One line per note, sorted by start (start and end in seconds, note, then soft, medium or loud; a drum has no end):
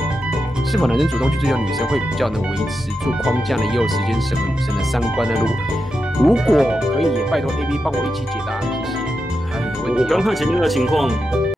0.00 0.29 G1 medium
0.00 0.14 B3 soft
0.00 0.13 D4 medium
0.00 0.12 A4 medium
0.00 low agogo medium
0.10 0.21 G5 medium
0.10 low conga medium
0.10 shekere loud
0.22 0.32 B5 medium
0.22 high conga medium
0.32 0.53 B1 loud
0.32 0.46 G3 medium
0.32 0.46 B3 medium
0.32 0.47 D4 medium
0.32 0.47 A4 medium
0.32 0.44 B4 medium
0.32 low conga medium
0.32 low agogo medium
0.32 shekere medium
0.45 muted clean electric guitar stroke medium
0.55 0.86 C2 loud
0.55 0.69 G3 medium
0.55 0.69 C4 medium
0.55 0.69 E4 medium
0.55 0.69 G4 medium
0.55 0.66 C6 medium
0.55 shekere loud
0.67 0.77 C5 medium
0.77 0.90 G3 medium
0.77 0.91 C4 medium
0.77 0.92 E4 medium
0.77 0.92 G4 medium
0.77 high conga medium
0.77 low agogo medium
0.77 shekere medium
0.89 1.19 C2 medium
0.89 1.00 C6 medium
0.99 1.11 C5 medium
0.99 shekere medium
1.12 1.22 E5 medium
1.12 low agogo medium
1.22 1.42 C2 medium
1.22 1.36 G3 medium
1.22 1.36 C4 medium
1.22 1.37 E4 medium
1.22 1.37 G4 medium
1.22 1.33 C6 medium
1.22 high conga medium
1.22 low conga medium
1.22 shekere medium
1.33 1.44 C5 medium
1.44 1.75 G1 loud
1.44 1.58 G3 medium
1.44 1.59 B3 medium
1.44 1.59 D4 medium
1.44 1.59 A4 medium
1.44 1.56 G5 medium
1.44 low agogo medium
1.44 shekere loud
1.56 1.66 B5 medium
1.67 1.78 G3 medium
1.67 1.79 B3 medium
1.67 1.78 D4 medium
1.67 1.76 A4 medium
1.67 1.78 B4 medium
1.67 shekere medium
1.78 2.08 G1 medium
1.78 1.93 B3 soft
1.78 1.92 D4 medium
1.78 1.91 A4 medium
1.78 1.89 G5 medium
1.78 low agogo medium
1.89 2.00 B5 medium
1.89 low conga medium
1.89 shekere loud
2.01 2.11 B4 medium
2.01 high conga medium
2.10 2.31 G1 medium
2.10 2.25 G3 medium
2.10 2.25 B3 medium
2.10 2.26 D4 medium
2.10 low conga medium
2.10 low agogo medium
2.10 shekere medium
2.33 2.64 F#1 loud
2.33 2.47 F#3 medium
2.33 2.48 A3 medium
2.33 2.48 D4 medium
2.33 2.49 A4 medium
2.33 muted clean electric guitar stroke medium
2.33 shekere loud
2.44 2.55 F#5 medium
2.56 2.70 F#3 medium
2.56 2.71 A3 medium
2.56 2.71 D4 medium
2.56 2.71 A4 medium
2.56 high conga medium
2.56 low agogo medium
2.56 shekere medium
2.67 2.98 F#1 loud
2.67 2.78 D5 medium
2.78 shekere medium
2.90 low agogo medium
3.00 3.21 F#1 medium
3.00 3.15 F#3 medium
3.00 3.15 A3 medium
3.00 3.16 D4 medium
3.00 3.11 D5 medium
3.00 high conga medium
3.00 low conga medium
3.04 3.16 A4 medium
3.13 3.23 F#5 medium
3.22 3.53 G1 loud
3.22 3.37 G3 medium
3.22 3.37 B3 medium
3.22 3.38 D4 medium
3.22 3.38 A4 medium
3.22 3.35 B4 medium
3.22 low agogo medium
3.22 shekere medium
3.36 3.46 G5 medium
3.46 3.58 B3 medium
3.46 3.57 D4 medium
3.46 3.56 A4 medium
3.46 muted nylon-string guitar stroke medium
3.46 shekere medium
3.56 3.87 G1 medium
3.56 3.72 B3 soft
3.56 3.71 D4 medium
3.56 3.70 A4 medium
3.56 3.68 B4 medium
3.56 high conga medium
3.56 low agogo medium
3.67 3.80 G5 medium
3.67 low conga medium
3.67 shekere medium
3.79 3.90 B5 medium
3.79 high conga medium
3.88 4.11 G2 medium
3.88 4.04 G3 medium
3.88 4.04 B3 medium
3.88 4.05 D4 medium
3.88 4.01 B4 medium
3.88 low conga medium
3.88 low agogo medium
3.88 shekere medium
3.92 4.05 A4 medium
4.03 4.13 G5 medium
4.11 4.43 C2 loud
4.11 4.26 C4 medium
4.11 4.26 E4 medium
4.11 4.26 G4 medium
4.11 4.24 C6 medium
4.11 shekere medium
4.25 4.35 C5 medium
4.33 4.48 C4 medium
4.33 4.49 E4 medium
4.33 4.50 G4 medium
4.33 4.47 E5 medium
4.33 high conga medium
4.33 low agogo medium
4.33 shekere medium
4.47 4.77 C2 loud
4.47 muted clean electric guitar stroke medium
4.57 4.68 C5 medium
4.57 shekere medium
4.69 4.79 E5 medium
4.69 low agogo medium
4.79 5.00 C2 medium
4.79 4.93 C4 medium
4.79 4.94 E4 medium
4.79 4.95 G4 medium
4.79 4.91 C6 medium
4.79 high conga medium
4.79 low conga medium
4.79 shekere medium
5.01 5.33 G1 loud
5.01 5.15 G3 medium
5.01 5.16 B3 medium
5.01 5.16 D4 medium
5.01 5.16 A4 medium
5.01 5.13 G5 medium
5.01 low agogo medium
5.01 shekere loud
5.14 5.24 B5 medium
5.23 5.35 G3 medium
5.23 5.34 D4 medium
5.23 5.33 A4 medium
5.23 5.35 B4 medium
5.23 muted nylon-string guitar stroke medium
5.23 shekere medium
5.34 5.66 G1 medium
5.34 5.50 B3 medium
5.34 5.49 D4 medium
5.34 5.48 A4 medium
5.34 5.46 G5 medium
5.34 high conga medium
5.34 low agogo medium
5.46 5.57 B5 medium
5.46 low conga medium
5.46 shekere loud
5.57 5.69 B4 medium
5.57 high conga medium
5.69 5.89 G1 loud
5.69 5.83 G3 medium
5.69 5.83 B3 medium
5.69 5.84 A4 medium
5.69 muted nylon-string guitar stroke medium
5.69 high conga medium
5.69 low conga medium
5.69 low agogo medium
5.69 shekere medium
5.91 6.12 F#1 loud
5.91 6.06 D4 medium
5.91 6.06 F#4 medium
5.91 6.02 D5 medium
5.91 muted nylon-string guitar stroke medium
5.91 shekere medium
6.03 6.14 F#5 medium
6.13 6.34 C2 medium
6.13 6.27 A3 medium
6.13 6.28 D4 medium
6.13 6.29 F#4 medium
6.13 high conga medium
6.13 low agogo medium
6.13 shekere medium
6.24 muted clean electric guitar stroke medium
6.36 6.57 B1 medium
6.36 6.79 A4 medium
6.36 6.78 E5 loud
6.36 6.47 F#5 medium
6.36 high conga medium
6.36 shekere medium
6.48 high conga medium
6.48 low agogo medium
6.58 6.80 A1 medium
6.58 6.73 A3 medium
6.58 6.73 D4 medium
6.58 6.74 F#4 medium
6.58 6.70 D5 loud
6.58 low conga medium
6.58 shekere medium
6.70 6.81 F#5 medium
6.70 low conga medium
6.81 7.45 G1 medium
6.81 6.96 B3 medium
6.81 7.03 G4 medium
6.81 6.97 G4 medium
6.81 7.02 B4 medium
6.81 6.92 D5 medium
6.81 7.03 D5 medium
6.81 muted nylon-string guitar stroke medium
6.81 low agogo medium
6.81 shekere medium
6.93 7.04 G5 medium
7.03 7.15 B3 medium
7.03 7.47 D4 medium
7.03 7.16 D4 medium
7.03 7.46 G4 medium
7.03 7.14 G4 medium
7.03 7.45 B4 medium
7.03 low conga medium
7.03 shekere medium
7.15 7.30 D4 soft
7.15 7.29 G4 soft
7.15 7.26 D5 medium
7.15 low agogo medium
7.26 7.38 G5 medium
7.26 shekere medium
7.38 high conga medium
7.38 shekere soft
7.48 7.80 D2 medium
7.48 7.62 B3 medium
7.48 7.63 D4 medium
7.48 7.91 D4 medium
7.48 7.91 F#4 medium
7.48 7.63 G4 medium
7.48 7.92 A4 medium
7.48 7.60 D5 medium
7.48 low conga medium
7.48 low agogo medium
7.48 shekere medium
7.61 7.71 G5 medium
7.71 7.82 D6 medium
7.71 high conga medium
7.71 shekere medium
7.83 8.57 G1 medium
7.93 8.05 B3 medium
7.93 8.05 D4 medium
7.93 8.58 D4 medium
7.93 8.57 G4 medium
7.93 8.03 G4 medium
7.93 8.61 B4 medium
7.93 8.05 G5 medium
7.93 high conga medium
7.93 low agogo medium
7.93 shekere medium
8.04 8.20 D4 soft
8.04 8.18 G4 soft
8.04 8.15 D6 medium
8.17 shekere medium
8.27 8.38 G5 medium
8.27 low agogo medium
8.39 8.50 D6 medium
8.39 low conga medium
8.39 shekere medium
8.50 8.63 D4 soft
8.50 8.61 G4 medium
8.50 8.61 D5 medium
8.50 shekere soft
8.61 9.25 A1 medium
8.61 8.75 E3 medium
8.61 8.75 C4 medium
8.61 8.83 C4 medium
8.61 8.83 E4 medium
8.61 8.76 E4 medium
8.61 8.84 G4 medium
8.61 8.72 E5 medium
8.61 low agogo medium
8.61 shekere medium
8.72 8.83 C6 medium
8.83 8.96 E3 medium
8.83 9.70 F#4 medium
8.83 9.70 A4 medium
8.83 8.94 C5 medium
8.83 low conga medium
8.83 shekere medium
8.87 8.97 C4 medium
8.87 9.72 C4 medium
8.87 8.95 E4 medium
8.94 9.09 E4 soft
8.94 9.05 E5 medium
8.94 low agogo medium
9.00 muted nylon-string guitar stroke soft
9.06 9.17 C6 medium
9.06 shekere medium
9.18 9.28 C5 medium
9.18 high conga medium
9.18 shekere soft
9.29 9.50 E2 medium
9.29 9.44 E3 medium
9.29 9.44 C4 medium
9.29 low agogo medium
9.29 shekere medium
9.51 9.62 A1 medium
9.51 9.66 F#3 medium
9.51 9.66 A3 medium
9.51 9.67 D4 medium
9.51 9.62 D5 medium
9.51 high conga medium
9.51 shekere medium
9.62 10.38 A1 medium
9.62 9.73 F#5 medium
9.74 9.86 F#3 medium
9.74 9.85 D4 medium
9.74 high conga medium
9.74 low agogo medium
9.74 shekere medium
9.85 9.99 D4 medium
9.85 9.96 D5 medium
9.89 10.01 A3 soft
9.96 10.07 F#5 medium
9.96 shekere medium
10.09 low agogo medium
10.18 10.30 D5 medium
10.18 low conga medium
10.18 shekere medium
10.30 10.43 D4 medium
10.30 10.41 F#5 medium
10.30 shekere soft
10.35 10.43 A3 soft
10.42 11.06 G1 medium
10.42 10.56 G3 medium
10.42 10.56 B3 medium
10.42 10.57 D4 medium
10.42 10.53 D5 medium
10.42 low agogo medium
10.42 shekere medium
10.53 10.64 G5 medium
10.63 10.75 G3 medium
10.63 10.76 B3 medium
10.63 10.75 D4 medium
10.63 11.28 G4 medium
10.63 11.31 B4 loud
10.63 low conga medium
10.63 shekere medium
10.68 11.30 D4 medium
10.76 10.90 B3 soft
10.76 10.89 D4 medium
10.76 10.86 D5 medium
10.76 low agogo medium
10.87 10.98 G5 medium
10.87 shekere medium
10.97 11.09 D6 medium
10.97 high conga medium
10.97 shekere soft
11.08 11.40 D2 medium
11.08 11.23 G3 medium
11.08 11.24 B3 medium
11.08 11.24 D4 medium
11.08 11.20 D5 medium
11.08 low conga medium
11.08 low agogo medium
11.08 shekere medium
11.21 11.32 G5 medium
11.32 11.54 G4 medium
11.32 11.54 B4 medium
11.32 11.54 D5 loud
11.32 11.44 D6 medium
11.32 high conga medium
11.32 shekere medium
11.43 11.54 G1 medium
11.43 11.54 D5 medium